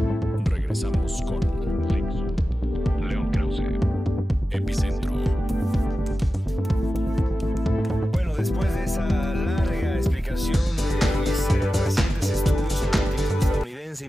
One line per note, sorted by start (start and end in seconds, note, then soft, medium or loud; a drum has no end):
0.00 0.19 A3 medium
0.00 0.19 C4 medium
0.00 0.19 E4 medium
0.00 0.19 A4 medium
0.10 0.21 A2 medium
0.22 0.33 A2 medium
0.22 0.36 A3 medium
0.22 0.36 C4 medium
0.22 0.36 E4 medium
0.22 0.36 A4 medium
0.22 kick medium
0.34 0.45 A2 medium
0.46 0.57 A1 medium
0.46 kick loud
0.58 0.69 A1 medium
0.70 0.81 A2 medium
0.70 1.15 G3 medium
0.70 1.15 B3 medium
0.70 1.15 E4 medium
0.70 1.15 G4 medium
0.82 0.93 A1 medium
0.94 1.05 E1 loud
0.94 kick loud
1.06 1.17 E1 medium
1.18 1.29 E1 medium
1.18 1.63 G3 medium
1.18 1.63 B3 medium
1.18 1.63 E4 medium
1.18 1.63 G4 medium
1.30 1.41 E1 medium
1.42 1.53 E1 medium
1.42 kick loud
1.54 1.65 E1 medium
1.66 1.77 E1 medium
1.66 1.76 G3 medium
1.66 1.76 B3 medium
1.66 1.76 E4 medium
1.66 1.76 G4 loud
1.78 1.89 E2 medium
1.78 2.11 G3 medium
1.78 2.11 B3 medium
1.78 2.11 E4 medium
1.78 2.11 G4 medium
1.90 2.01 E1 medium
1.90 kick loud
2.02 2.13 E1 medium
2.14 2.25 E1 medium
2.14 2.28 G3 medium
2.14 2.28 B3 medium
2.14 2.28 E4 medium
2.14 2.28 G4 medium
2.26 2.37 E1 medium
2.38 2.49 E1 medium
2.38 kick loud
2.50 2.61 B1 medium
2.62 2.72 B1 medium
2.62 3.07 A3 medium
2.62 3.07 B3 medium
2.62 3.07 D4 medium
2.62 3.07 G4 medium
2.74 2.85 E1 medium
2.86 2.97 G1 loud
2.86 kick loud
2.98 3.09 G1 medium
3.10 3.21 G1 medium
3.10 3.55 A3 medium
3.10 3.55 B3 medium
3.10 3.55 D4 medium
3.10 3.55 G4 medium
3.22 3.33 G1 medium
3.34 3.45 G1 loud
3.34 kick loud
3.46 3.57 G1 medium
3.58 3.69 G1 medium
3.58 3.68 A3 medium
3.58 3.68 B3 medium
3.58 3.68 D4 medium
3.58 3.68 G4 loud
3.70 3.81 G1 medium
3.70 4.03 A3 medium
3.70 4.03 B3 medium
3.70 4.03 D4 medium
3.70 4.03 G4 medium
3.82 3.93 G2 loud
3.82 kick loud
3.94 4.05 G2 medium
4.06 4.17 G2 medium
4.06 4.20 A3 medium
4.06 4.20 B3 medium
4.06 4.20 D4 medium
4.06 4.20 G4 medium
4.06 kick medium
4.18 4.29 G2 medium
4.30 4.41 G1 loud
4.30 kick loud
4.42 4.53 G1 medium
4.54 4.65 G2 medium
4.54 4.99 A3 medium
4.54 4.99 B3 medium
4.54 4.99 D4 medium
4.54 4.99 G4 medium
4.66 4.77 G1 medium
4.78 4.89 G1 loud
4.78 kick loud
4.90 5.01 G1 medium
5.02 5.13 G1 medium
5.02 5.47 A3 medium
5.02 5.47 B3 medium
5.02 5.47 D4 medium
5.02 5.47 G4 medium
5.14 5.25 G1 medium
5.26 5.37 G1 loud
5.26 kick loud
5.38 5.49 G1 medium
5.50 5.61 G1 medium
5.50 5.60 A3 loud
5.50 5.60 B3 medium
5.50 5.60 D4 medium
5.50 5.60 G4 loud
5.62 5.73 G2 medium
5.62 5.95 A3 medium
5.62 5.95 B3 medium
5.62 5.95 D4 medium
5.62 5.95 G4 medium
5.74 5.85 G1 loud
5.74 kick loud
5.86 5.97 G1 medium
5.98 6.09 G1 medium
5.98 6.12 A3 medium
5.98 6.12 B3 medium
5.98 6.12 D4 medium
5.98 6.12 G4 medium
6.10 6.21 G1 medium
6.22 6.33 G1 medium
6.22 kick loud
6.34 6.45 G2 medium
6.46 6.57 G1 medium
6.46 6.91 A3 medium
6.46 6.91 C4 medium
6.46 6.91 E4 medium
6.46 6.91 A4 medium
6.58 6.69 G2 medium
6.70 6.81 A1 loud
6.70 kick loud
6.82 6.93 A1 medium
6.94 7.05 A1 medium
6.94 7.39 A3 medium
6.94 7.39 C4 medium
6.94 7.39 E4 medium
6.94 7.39 A4 medium
7.06 7.17 A1 medium
7.18 7.29 A1 medium
7.18 kick loud
7.30 7.41 A1 medium
7.42 7.53 A1 medium
7.42 7.52 A3 loud
7.42 7.52 C4 medium
7.42 7.52 E4 medium
7.42 7.52 A4 loud
7.54 7.65 A1 medium
7.54 7.87 A3 medium
7.54 7.87 C4 medium
7.54 7.87 E4 medium
7.54 7.87 A4 medium
7.66 7.77 A2 loud
7.66 kick loud
7.78 7.89 A2 medium
7.90 8.01 A2 medium
7.90 8.04 A3 medium
7.90 8.04 C4 medium
7.90 8.04 E4 medium
7.90 8.04 A4 medium
7.90 kick medium
8.02 8.13 A2 medium
8.14 8.25 A1 medium
8.14 kick loud
8.26 8.37 A1 medium
8.38 8.49 A2 medium
8.38 8.83 G3 medium
8.38 8.83 B3 medium
8.38 8.83 E4 medium
8.38 8.83 G4 medium
8.50 8.61 A1 medium
8.62 8.73 E1 loud
8.62 kick loud
8.74 8.85 E1 medium
8.86 8.97 E1 medium
8.86 9.31 G3 medium
8.86 9.31 B3 medium
8.86 9.31 E4 medium
8.86 9.31 G4 medium
8.98 9.09 E1 medium
9.10 9.21 E1 loud
9.10 kick loud
9.22 9.33 E1 medium
9.34 9.45 E1 medium
9.34 9.44 G3 loud
9.34 9.44 B3 medium
9.34 9.44 E4 medium
9.34 9.44 G4 loud
9.46 9.57 E2 medium
9.46 9.79 G3 medium
9.46 9.79 B3 medium
9.46 9.79 E4 medium
9.46 9.79 G4 medium
9.58 9.69 E1 medium
9.58 kick loud
9.70 9.81 E1 medium
9.82 9.93 E2 medium
9.82 9.92 G3 medium
9.82 9.92 B3 medium
9.82 9.92 E4 medium
9.82 9.92 F#4 medium
9.94 10.05 B1 medium
9.94 10.08 G3 medium
9.94 10.08 B3 medium
9.94 10.08 E4 medium
9.94 10.08 G4 medium
10.06 10.17 E2 medium
10.06 kick loud
10.18 10.29 E1 medium
10.30 10.41 E1 medium
10.30 10.52 G3 medium
10.30 10.52 B3 medium
10.30 10.52 E4 medium
10.30 10.52 B4 medium
10.42 10.53 E1 medium
10.54 10.65 G1 loud
10.54 kick loud
10.54 closed hi-hat loud
10.54 crash loud
10.54 cabasa soft
10.66 10.77 G1 medium
10.66 closed hi-hat soft
10.66 cabasa soft
10.78 10.89 G1 loud
10.78 11.23 D4 medium
10.78 11.23 G4 medium
10.78 11.23 A4 medium
10.78 11.23 B4 loud
10.78 open hi-hat loud
10.78 cabasa medium
10.90 11.01 G1 medium
10.90 closed hi-hat soft
10.90 cabasa soft
11.02 11.13 G1 loud
11.02 kick loud
11.02 snare loud
11.02 clap medium
11.02 closed hi-hat loud
11.02 cabasa soft
11.14 11.25 G1 medium
11.14 closed hi-hat soft
11.14 cabasa soft
11.26 11.37 G1 medium
11.26 11.36 D4 loud
11.26 11.36 G4 medium
11.26 11.36 A4 medium
11.26 11.36 B4 loud
11.26 open hi-hat loud
11.26 cabasa medium
11.38 11.49 G1 medium
11.38 11.71 D4 medium
11.38 11.71 G4 medium
11.38 11.71 A4 medium
11.38 11.71 B4 loud
11.38 closed hi-hat soft
11.38 cabasa soft
11.50 11.61 G2 loud
11.50 kick loud
11.50 closed hi-hat loud
11.50 cabasa soft
11.62 11.73 G2 medium
11.62 closed hi-hat soft
11.62 cabasa soft
11.74 11.85 G2 loud
11.74 11.88 D4 medium
11.74 11.88 G4 medium
11.74 11.88 A4 medium
11.74 11.88 B4 medium
11.74 kick medium
11.74 open hi-hat loud
11.74 cabasa medium
11.86 11.97 G2 medium
11.86 closed hi-hat soft
11.86 cabasa soft
11.98 12.09 G1 loud
11.98 kick loud
11.98 snare loud
11.98 clap medium
11.98 closed hi-hat loud
11.98 cabasa soft
12.10 12.21 G1 medium
12.10 closed hi-hat soft
12.10 cabasa soft
12.22 12.33 G2 medium
12.22 12.67 D4 medium
12.22 12.67 G4 medium
12.22 12.67 A4 medium
12.22 12.67 B4 medium
12.22 open hi-hat loud
12.22 cabasa medium
12.34 12.45 G1 medium
12.34 closed hi-hat soft
12.34 cabasa soft
12.46 12.57 G1 loud
12.46 kick loud
12.46 closed hi-hat medium
12.46 cabasa soft
12.58 12.69 G1 medium
12.58 closed hi-hat soft
12.58 cabasa soft
12.70 12.81 G1 loud
12.70 13.15 D4 medium
12.70 13.15 G4 medium
12.70 13.15 A4 medium
12.70 13.15 B4 medium
12.70 open hi-hat loud
12.70 cabasa medium
12.82 12.93 G1 medium
12.82 snare soft
12.82 closed hi-hat soft
12.82 cabasa soft
12.94 13.05 G1 loud
12.94 kick loud
12.94 snare loud
12.94 clap medium
12.94 closed hi-hat medium
12.94 cabasa soft
13.06 13.17 G1 medium
13.06 closed hi-hat soft
13.06 cabasa soft
13.18 13.29 G1 medium
13.18 13.28 D4 loud
13.18 13.28 G4 medium
13.18 13.28 A4 medium
13.18 13.28 B4 loud
13.18 open hi-hat loud
13.18 cabasa medium
13.30 13.41 G2 medium
13.30 13.63 D4 medium
13.30 13.63 G4 medium
13.30 13.63 A4 medium
13.30 13.63 B4 loud
13.30 closed hi-hat soft
13.30 cabasa soft
13.42 13.53 G1 loud
13.42 kick loud
13.42 closed hi-hat medium
13.42 cabasa soft
13.54 13.64 G1 medium
13.54 closed hi-hat soft
13.54 cabasa soft